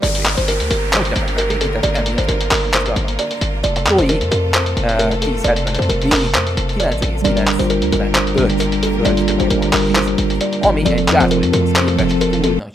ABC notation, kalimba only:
X:1
M:4/4
L:1/16
Q:1/4=133
K:Gm
V:1 name="Kalimba"
d3 c B2 B2 c4 B2 A2 | d3 c B2 B2 c4 d2 z2 | d3 c B2 B2 c4 B2 A2 | d3 c B2 B2 c4 d2 z2 |
d3 c B2 B2 c4 B2 A2 | d3 c B2 B2 c4 d2 z2 | d3 c B2 B2 c4 B2 A2 |]